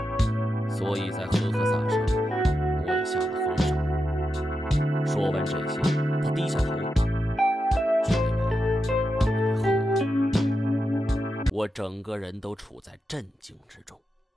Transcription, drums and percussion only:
0.19 kick medium
0.19 closed hi-hat medium
0.95 closed hi-hat medium
1.32 snare loud
1.32 closed hi-hat medium
2.07 kick medium
2.07 closed hi-hat soft
2.45 kick medium
2.45 closed hi-hat medium
3.20 closed hi-hat soft
3.58 snare medium
3.58 closed hi-hat medium
4.34 closed hi-hat medium
4.71 kick medium
4.71 closed hi-hat medium
5.46 closed hi-hat medium
5.84 snare loud
5.84 closed hi-hat medium
6.59 kick medium
6.59 closed hi-hat soft
6.96 kick medium
6.96 closed hi-hat medium
7.71 kick medium
7.71 closed hi-hat medium
8.08 snare medium
8.08 closed hi-hat medium
8.84 closed hi-hat medium
9.21 kick medium
9.21 closed hi-hat medium
9.96 closed hi-hat soft
10.33 snare medium
10.33 closed hi-hat medium
11.09 kick medium
11.09 closed hi-hat soft
11.46 kick medium
11.46 closed hi-hat medium

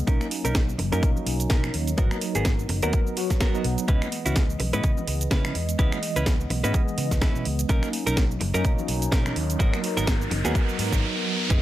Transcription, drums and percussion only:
0.07 kick loud
0.07 closed hi-hat medium
0.07 shaker soft
0.21 finger snap medium
0.21 high conga medium
0.21 shaker soft
0.31 open hi-hat loud
0.45 closed hi-hat soft
0.45 shaker soft
0.45 shaker medium
0.55 kick loud
0.55 snare loud
0.55 closed hi-hat medium
0.55 shaker medium
0.69 shaker soft
0.78 open hi-hat medium
0.78 low conga medium
0.78 shaker medium
0.92 closed hi-hat soft
0.92 high conga medium
0.92 shaker soft
0.92 shaker medium
1.03 kick loud
1.03 closed hi-hat medium
1.03 shaker medium
1.16 low conga medium
1.16 shaker soft
1.26 open hi-hat loud
1.26 shaker medium
1.40 closed hi-hat soft
1.40 shaker medium
1.50 kick loud
1.50 snare loud
1.50 closed hi-hat medium
1.50 shaker medium
1.64 finger snap medium
1.64 low conga medium
1.64 shaker soft
1.74 open hi-hat medium
1.87 closed hi-hat soft
1.87 shaker medium
1.87 shaker soft
1.98 kick loud
1.98 closed hi-hat medium
1.98 shaker medium
2.11 finger snap medium
2.11 high conga medium
2.11 shaker soft
2.21 open hi-hat loud
2.21 shaker medium
2.35 closed hi-hat soft
2.35 shaker medium
2.45 kick loud
2.45 snare loud
2.45 closed hi-hat medium
2.45 shaker medium
2.59 shaker soft
2.69 open hi-hat medium
2.69 low conga medium
2.69 shaker medium
2.83 closed hi-hat soft
2.83 high conga medium
2.83 shaker medium
2.83 shaker soft
2.93 kick loud
2.93 closed hi-hat medium
2.93 shaker medium
3.07 shaker soft
3.17 open hi-hat loud
3.17 shaker medium
3.30 kick medium
3.30 snare soft
3.30 closed hi-hat medium
3.30 shaker medium
3.41 finger snap medium
3.41 kick loud
3.41 snare loud
3.41 closed hi-hat medium
3.41 shaker medium
3.55 shaker soft
3.64 open hi-hat medium
3.78 closed hi-hat soft
3.78 shaker medium
3.88 kick loud
3.88 closed hi-hat medium
3.88 shaker medium
4.02 finger snap medium
4.02 high conga medium
4.02 shaker soft
4.12 open hi-hat loud
4.12 shaker medium
4.26 closed hi-hat medium
4.26 shaker medium
4.36 kick loud
4.36 snare loud
4.36 closed hi-hat medium
4.36 shaker medium
4.50 shaker soft
4.60 open hi-hat medium
4.60 low conga medium
4.60 shaker medium
4.73 closed hi-hat soft
4.73 high conga medium
4.73 shaker medium
4.73 shaker soft
4.84 kick loud
4.84 closed hi-hat medium
4.84 shaker medium
4.97 low conga medium
4.97 shaker soft
5.07 open hi-hat loud
5.07 shaker medium
5.21 closed hi-hat soft
5.21 shaker medium
5.31 kick loud
5.31 snare loud
5.31 closed hi-hat medium
5.31 shaker medium
5.45 finger snap medium
5.45 low conga medium
5.45 shaker soft
5.55 open hi-hat medium
5.55 shaker medium
5.69 closed hi-hat soft
5.69 shaker medium
5.79 kick loud
5.79 closed hi-hat medium
5.79 shaker medium
5.92 finger snap medium
5.92 high conga medium
5.92 shaker soft
6.03 open hi-hat loud
6.03 shaker medium
6.16 closed hi-hat medium
6.16 shaker medium
6.26 kick loud
6.26 snare loud
6.26 closed hi-hat medium
6.26 shaker medium
6.40 shaker soft
6.50 open hi-hat medium
6.50 low conga medium
6.50 shaker medium
6.63 closed hi-hat medium
6.63 high conga medium
6.63 shaker medium
6.63 shaker soft
6.74 kick loud
6.74 closed hi-hat medium
6.74 shaker medium
6.88 shaker soft
6.98 open hi-hat loud
6.98 shaker loud
7.11 kick medium
7.11 snare soft
7.11 closed hi-hat soft
7.11 shaker medium
7.22 finger snap medium
7.22 kick loud
7.22 snare loud
7.22 closed hi-hat medium
7.22 shaker medium
7.35 shaker soft
7.45 open hi-hat medium
7.45 shaker medium
7.59 closed hi-hat medium
7.59 shaker medium
7.69 kick loud
7.69 closed hi-hat medium
7.69 shaker medium
7.83 finger snap medium
7.83 high conga medium
7.83 shaker soft
7.93 open hi-hat loud
7.93 shaker medium
8.07 closed hi-hat medium
8.07 shaker soft
8.07 shaker medium
8.17 kick loud
8.17 snare loud
8.17 closed hi-hat medium
8.17 shaker medium
8.31 shaker soft
8.41 open hi-hat medium
8.41 low conga medium
8.41 shaker medium
8.54 closed hi-hat medium
8.54 high conga medium
8.54 shaker soft
8.54 shaker medium
8.65 kick loud
8.65 closed hi-hat medium
8.65 shaker medium
8.79 low conga medium
8.79 shaker soft
8.88 open hi-hat loud
8.88 shaker loud
9.02 closed hi-hat medium
9.02 shaker medium
9.12 kick loud
9.12 snare loud
9.12 closed hi-hat medium
9.12 shaker medium
9.26 finger snap medium
9.26 low conga medium
9.26 shaker soft
9.36 open hi-hat medium
9.36 shaker medium
9.50 closed hi-hat medium
9.50 shaker medium
9.60 kick loud
9.60 closed hi-hat medium
9.60 shaker medium
9.73 finger snap medium
9.73 high conga medium
9.73 shaker soft
9.83 open hi-hat loud
9.83 shaker loud
9.97 closed hi-hat medium
9.97 shaker medium
10.07 kick loud
10.07 snare loud
10.07 closed hi-hat medium
10.07 shaker medium
10.21 shaker soft
10.31 open hi-hat medium
10.31 low conga medium
10.31 shaker medium
10.45 closed hi-hat medium
10.45 high conga medium
10.45 shaker soft
10.45 shaker medium
10.55 kick loud
10.55 closed hi-hat medium
10.55 shaker medium
10.69 shaker soft
10.79 open hi-hat loud
10.79 shaker loud
10.92 kick medium
10.92 snare soft
10.92 closed hi-hat medium
10.92 shaker medium
11.50 kick loud
11.50 closed hi-hat medium
11.50 shaker soft

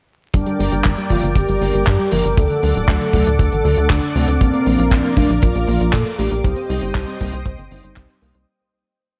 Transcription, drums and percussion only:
0.34 kick loud
0.34 closed hi-hat medium
0.46 closed hi-hat medium
0.60 open hi-hat loud
0.72 closed hi-hat medium
0.84 kick loud
0.84 clap loud
0.84 closed hi-hat medium
0.97 closed hi-hat medium
1.10 kick medium
1.10 open hi-hat loud
1.24 closed hi-hat medium
1.35 kick loud
1.35 closed hi-hat medium
1.48 closed hi-hat medium
1.61 open hi-hat loud
1.73 closed hi-hat medium
1.87 kick loud
1.87 clap loud
1.87 closed hi-hat medium
2.00 closed hi-hat medium
2.11 open hi-hat loud
2.25 closed hi-hat medium
2.37 kick loud
2.37 closed hi-hat medium
2.50 closed hi-hat medium
2.63 open hi-hat loud
2.75 closed hi-hat medium
2.88 kick loud
2.88 clap loud
2.88 closed hi-hat medium
3.01 closed hi-hat medium
3.13 kick medium
3.13 open hi-hat loud
3.26 closed hi-hat medium
3.39 kick loud
3.39 closed hi-hat loud
3.52 closed hi-hat medium
3.65 open hi-hat medium
3.78 closed hi-hat medium
3.90 kick loud
3.90 clap loud
3.90 closed hi-hat medium
4.02 closed hi-hat medium
4.16 open hi-hat loud
4.28 closed hi-hat medium
4.41 kick loud
4.41 closed hi-hat loud
4.54 closed hi-hat medium
4.66 open hi-hat loud
4.78 closed hi-hat medium
4.91 kick loud
4.91 clap loud
4.91 closed hi-hat loud
5.05 closed hi-hat medium
5.17 kick medium
5.17 open hi-hat loud
5.30 closed hi-hat medium
5.42 kick loud
5.42 closed hi-hat loud
5.55 closed hi-hat medium
5.67 open hi-hat loud
5.80 closed hi-hat soft
5.93 kick loud
5.93 clap loud
5.93 closed hi-hat medium
6.05 closed hi-hat medium
6.19 open hi-hat loud
6.32 closed hi-hat medium
6.44 kick loud
6.44 closed hi-hat medium
6.56 closed hi-hat medium
6.70 open hi-hat loud
6.82 closed hi-hat medium
6.95 kick loud
6.95 clap loud
6.95 closed hi-hat loud
7.07 closed hi-hat medium
7.20 kick medium
7.20 open hi-hat loud
7.33 closed hi-hat soft
7.45 kick loud
7.45 closed hi-hat medium
7.58 closed hi-hat medium
7.71 open hi-hat loud
7.84 closed hi-hat medium
7.96 kick loud
7.96 clap loud
7.96 closed hi-hat medium
8.09 closed hi-hat medium
8.22 open hi-hat loud
8.34 closed hi-hat medium

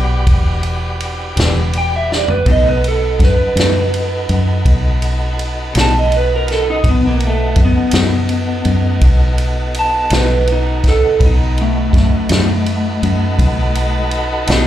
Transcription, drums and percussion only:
0.27 kick medium
0.27 ride medium
0.63 ride medium
1.00 ride medium
1.37 snare loud
1.37 ride medium
1.73 ride medium
2.12 snare medium
2.28 floor tom medium
2.46 kick loud
2.46 ride medium
2.84 ride medium
3.20 kick medium
3.20 snare soft
3.20 ride medium
3.57 snare loud
3.57 ride medium
3.94 ride medium
4.29 ride medium
4.65 kick loud
4.65 ride medium
5.02 ride medium
5.39 ride medium
5.75 snare loud
5.75 ride medium
6.12 ride medium
6.48 snare soft
6.48 ride medium
6.84 kick loud
6.84 ride medium
7.20 ride medium
7.56 kick medium
7.56 ride medium
7.91 snare loud
7.91 ride medium
8.29 ride medium
8.65 ride medium
9.01 kick loud
9.01 ride medium
9.38 ride medium
9.74 ride medium
10.10 snare loud
10.10 ride medium
10.47 ride medium
10.84 kick medium
10.84 snare soft
10.84 ride medium
11.20 kick medium
11.20 ride medium
11.58 ride soft
11.93 kick medium
11.93 snare soft
11.93 ride medium
12.29 snare loud
12.29 ride medium
12.66 ride medium
13.03 ride medium
13.39 kick medium
13.39 ride medium
13.75 ride medium
14.11 ride medium
14.47 snare loud
14.47 ride medium

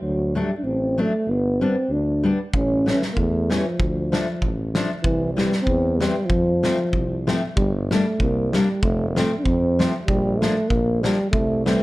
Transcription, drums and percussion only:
2.54 kick medium
2.88 snare medium
3.02 snare soft
3.17 kick soft
3.50 snare medium
3.80 kick medium
4.13 snare medium
4.42 kick medium
4.75 snare medium
5.04 kick medium
5.38 snare medium
5.52 snare soft
5.67 kick soft
6.01 snare medium
6.30 kick medium
6.64 snare medium
6.93 kick soft
7.28 snare medium
7.57 kick medium
7.91 snare medium
8.20 kick medium
8.53 snare medium
8.83 kick medium
9.17 snare medium
9.46 kick medium
9.80 snare medium
10.08 kick medium
10.42 snare medium
10.70 kick medium
11.04 snare medium
11.33 kick medium
11.66 snare medium

